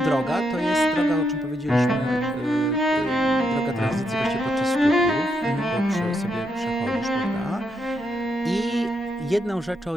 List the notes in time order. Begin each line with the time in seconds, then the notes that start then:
Already playing: C4
0.25 A#3
0.59 D#4
0.96 D4
1.69 B2
1.89 A3
2.04 B3
2.22 C4
2.41 D4
2.75 D#4
3.08 C4
3.40 A#3
3.76 A2
3.92 G3
4.08 A3
4.24 A#3
4.39 C4
4.74 D4
4.92 F4
5.09 D#4
5.43 A#3
5.59 A3
5.77 G3
5.94 F3
6.14 G3
6.31 A3
6.51 A#3
6.87 C4
6.95 A#3
7.02 C4
7.23 G3
7.60 A3
7.80 C4
8.00 A#3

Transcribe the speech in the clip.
droga to jest droga, o czym powiedzieliśmy, y, y, droga tranzycji właściwie podczas studiów, mhm. którą prze, sobie przechodzisz, prawda? I jedną rzeczą